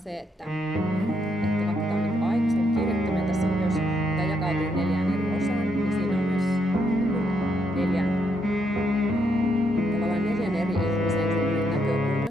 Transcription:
0.43 0.78 D#3 medium
0.75 1.41 G#2 soft
0.75 1.05 F#3 medium
1.03 1.12 A#3 soft
1.09 1.74 D#3 soft
1.09 1.76 G#3 medium
1.42 2.71 G#2 soft
1.76 3.05 D#3 soft
1.76 2.12 G#3 medium
2.10 2.78 A#3 medium
2.76 4.71 D#2 medium
2.76 3.11 G#3 medium
3.09 3.73 D#3 soft
3.09 3.77 F#3 medium
3.42 4.71 G#2 soft
3.75 4.72 D#3 soft
3.75 4.42 D#3 medium
4.43 4.73 D#3 medium
4.74 5.39 F#2 medium
4.74 5.10 F#3 medium
5.08 5.74 C#3 soft
5.08 5.75 G#3 medium
5.41 6.70 F#2 soft
5.75 7.04 C#3 soft
5.75 6.11 G#3 medium
6.09 6.78 F#3 medium
6.74 8.71 C#2 medium
6.74 7.11 A#3 medium
7.08 7.74 C#3 soft
7.08 7.76 F#3 medium
7.41 8.71 F#2 soft
7.75 8.73 C#3 soft
7.75 8.39 F#3 medium
8.43 9.12 G#3 medium
8.76 10.71 C#2 medium
9.09 10.38 G#2 soft
9.09 9.79 A#3 medium
9.43 10.71 C#3 soft
9.77 11.05 E3 soft
9.77 10.45 G#3 medium
10.44 10.76 F#3 medium
10.75 12.27 G#1 medium
10.75 11.78 E3 medium
11.09 12.27 G#2 soft
11.41 12.27 C#3 soft
11.75 12.27 C#3 medium
11.75 12.27 G#3 soft

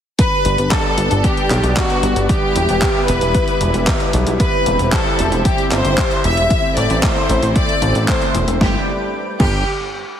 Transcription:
0.19 6.46 G3 medium
0.19 4.36 B3 medium
0.19 2.27 D4 medium
0.19 0.68 B4 loud
0.19 kick loud
0.19 closed hi-hat medium
0.45 0.57 G1 medium
0.45 closed hi-hat medium
0.58 0.70 G1 medium
0.58 closed hi-hat medium
0.71 1.24 A4 loud
0.71 kick loud
0.71 clap loud
0.71 closed hi-hat medium
0.98 1.09 G1 medium
0.98 closed hi-hat medium
1.11 1.22 G1 medium
1.11 closed hi-hat medium
1.24 1.77 G4 loud
1.24 kick loud
1.24 closed hi-hat medium
1.37 closed hi-hat soft
1.50 1.62 B1 medium
1.50 clap medium
1.50 closed hi-hat medium
1.63 1.75 B1 medium
1.63 closed hi-hat medium
1.76 2.25 F#4 medium
1.76 kick loud
1.76 clap loud
1.76 closed hi-hat medium
1.90 closed hi-hat soft
2.03 2.14 G1 medium
2.03 closed hi-hat medium
2.16 2.28 G1 medium
2.16 closed hi-hat medium
2.29 4.38 E4 medium
2.29 3.04 G4 loud
2.29 kick loud
2.29 closed hi-hat medium
2.56 2.67 E1 medium
2.56 closed hi-hat medium
2.69 2.80 E1 medium
2.69 closed hi-hat medium
2.82 kick loud
2.82 clap loud
2.82 closed hi-hat medium
3.08 3.20 E1 medium
3.08 4.13 B4 loud
3.08 closed hi-hat medium
3.21 3.33 E1 medium
3.21 closed hi-hat soft
3.34 kick loud
3.34 closed hi-hat medium
3.48 closed hi-hat soft
3.61 3.72 E1 medium
3.61 closed hi-hat medium
3.74 3.85 E1 medium
3.74 closed hi-hat soft
3.87 kick loud
3.87 clap loud
3.87 closed hi-hat medium
4.00 closed hi-hat soft
4.13 4.25 B1 medium
4.13 closed hi-hat medium
4.27 4.38 B1 medium
4.27 closed hi-hat medium
4.40 6.48 C4 medium
4.40 8.57 E4 medium
4.40 4.89 B4 loud
4.40 kick loud
4.40 closed hi-hat medium
4.66 4.78 E1 medium
4.66 closed hi-hat medium
4.79 4.91 E1 medium
4.79 closed hi-hat soft
4.92 5.45 A4 medium
4.92 kick loud
4.92 clap loud
4.92 closed hi-hat medium
5.19 5.30 E1 medium
5.19 closed hi-hat medium
5.32 5.43 E1 medium
5.32 closed hi-hat soft
5.45 5.70 G4 medium
5.45 kick loud
5.45 closed hi-hat medium
5.58 closed hi-hat soft
5.71 5.83 G1 medium
5.71 6.20 C5 loud
5.71 clap medium
5.71 closed hi-hat medium
5.85 5.96 G1 medium
5.85 closed hi-hat soft
5.98 kick loud
5.98 clap loud
5.98 closed hi-hat medium
6.11 closed hi-hat soft
6.24 6.35 E1 medium
6.24 6.73 E5 loud
6.24 closed hi-hat medium
6.37 6.49 E1 medium
6.37 closed hi-hat soft
6.50 8.59 A3 medium
6.50 8.59 C4 medium
6.50 kick loud
6.50 closed hi-hat medium
6.77 6.88 A1 medium
6.77 7.03 D5 loud
6.77 closed hi-hat medium
6.90 7.01 A1 medium
6.90 closed hi-hat soft
7.03 7.56 C5 medium
7.03 kick loud
7.03 clap loud
7.03 closed hi-hat medium
7.29 7.41 A1 loud
7.29 closed hi-hat medium
7.42 7.54 A1 medium
7.42 closed hi-hat soft
7.56 8.05 D5 loud
7.56 kick loud
7.56 closed hi-hat medium
7.69 closed hi-hat soft
7.82 7.93 A1 medium
7.82 closed hi-hat medium
7.95 8.07 A1 medium
7.95 closed hi-hat soft
8.08 8.48 C5 medium
8.08 kick loud
8.08 clap loud
8.08 closed hi-hat medium
8.22 closed hi-hat soft
8.35 8.46 E1 medium
8.35 closed hi-hat medium
8.48 8.59 E1 medium
8.48 closed hi-hat medium
8.61 8.76 G1 loud
8.61 8.85 G3 medium
8.61 8.85 D4 medium
8.61 8.76 G4 medium
8.61 8.85 B4 medium
8.61 8.85 G5 medium
8.61 8.85 D6 medium
8.61 kick loud
8.61 snare medium
9.40 9.64 G1 loud
9.40 9.64 G4 medium
9.40 kick loud
9.40 crash medium

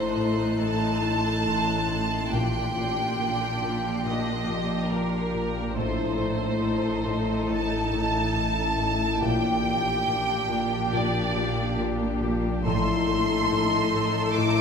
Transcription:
0.00 2.28 A1 medium
0.00 0.15 A2 soft
0.00 2.28 A2 soft
0.00 2.28 D#4 soft
0.00 2.28 A4 soft
0.00 0.56 C5 soft
0.00 5.30 C6 soft
0.00 4.45 F#6 soft
0.16 0.59 A2 soft
0.60 1.03 A2 soft
0.60 2.32 A5 soft
1.04 1.45 A2 soft
1.46 1.88 A2 soft
1.89 2.36 A2 soft
2.32 3.15 A#1 soft
2.32 5.77 A#1 medium
2.32 2.74 A#2 soft
2.32 5.77 A#2 soft
2.32 5.72 D4 soft
2.32 5.72 G4 soft
2.32 4.05 G5 soft
2.75 3.17 A#2 soft
3.19 3.60 A#2 soft
3.62 4.04 A#2 soft
4.05 4.47 A#2 soft
4.05 4.90 D#5 soft
4.48 4.89 A#2 soft
4.91 5.32 A#2 soft
4.91 5.77 A#4 soft
5.34 5.80 A#2 soft
5.76 6.59 A1 soft
5.76 9.22 A1 medium
5.76 6.18 A2 soft
5.76 9.18 A2 soft
5.76 9.17 D#4 soft
5.76 9.18 A4 soft
5.76 7.47 C5 soft
6.19 6.60 A2 soft
6.62 7.05 A2 soft
7.06 7.49 A2 soft
7.50 7.91 A2 soft
7.50 9.19 A5 soft
7.92 8.34 A2 soft
8.35 8.77 A2 soft
8.78 9.25 A2 soft
9.20 10.03 A#1 soft
9.20 12.66 A#1 medium
9.20 9.63 A#2 soft
9.20 12.62 A#2 soft
9.20 12.62 D4 soft
9.20 12.62 G4 soft
9.20 10.95 G5 medium
9.64 10.06 A#2 soft
10.07 10.48 A#2 soft
10.49 10.91 A#2 soft
10.93 11.35 A#2 soft
10.93 11.80 D5 soft
11.36 11.78 A#2 soft
11.79 12.21 A#2 soft
12.22 12.69 A#2 soft
12.65 13.47 A1 soft
12.65 14.61 A1 medium
12.65 13.08 A2 soft
12.65 14.61 A2 soft
12.65 14.61 D#4 soft
12.65 14.61 A4 soft
12.65 14.33 C6 medium
12.65 14.61 C6 soft
12.65 14.61 E6 soft
13.09 13.50 A2 soft
13.51 13.93 A2 soft
13.94 14.36 A2 soft
14.37 14.61 A2 soft
14.37 14.61 D6 medium

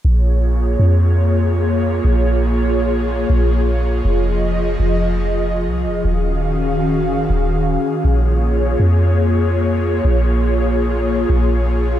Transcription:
0.04 0.77 A#1 loud
0.04 4.00 A#3 medium
0.04 6.00 F4 medium
0.04 6.00 G#4 medium
0.04 4.00 C#5 medium
0.79 2.00 F2 loud
2.04 3.25 A#1 loud
3.30 4.02 A#1 loud
4.04 4.77 F1 loud
4.04 6.03 F3 medium
4.04 6.02 D#5 medium
4.80 5.68 F1 loud
5.67 5.87 C2 loud
5.86 6.04 F1 loud
6.04 7.06 D#1 loud
6.04 8.02 D#3 medium
6.04 8.02 C#4 medium
6.04 8.02 F#4 medium
6.04 11.99 G#4 medium
6.04 8.02 F5 medium
7.05 7.19 F#1 loud
7.17 7.29 D#1 medium
7.30 7.78 D#1 loud
8.04 8.76 A#1 loud
8.04 11.99 A#3 medium
8.04 11.99 F4 medium
8.04 11.99 C#5 medium
8.79 10.00 F2 loud
10.05 11.26 A#1 loud
11.30 11.99 A#1 loud

